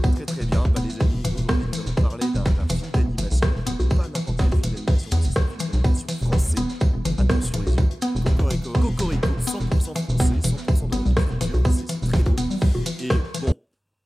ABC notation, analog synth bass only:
X:1
M:4/4
L:1/16
Q:"Swing 16ths" 1/4=124
K:Em
V:1 name="Analog synth bass" clef=bass
z3 E,,,2 E,, E,,, z2 E,,, D,,, E,,, z E,,, z E,,, | z3 E,,,2 E,, E,,, z2 E,,, G,,, B,,, z E,,, D,,, B,,, | z3 E,,,2 E,, E,,, z3 E,, E,,, z3 B,,, | z3 E,,,2 E,, E,,, z2 E,,, G,,, B,,, z E,,, D,,, B,,, |
z3 E,,,2 E,, E,,, z2 E,,, D,,, E,,, z E,,, z E,,, | z3 E,,,2 E,, E,,, z2 E,,, G,,, B,,, z E,,, D,,, B,,, | z3 E,,,2 E,, E,,, z2 E,,, z4 z E,, |]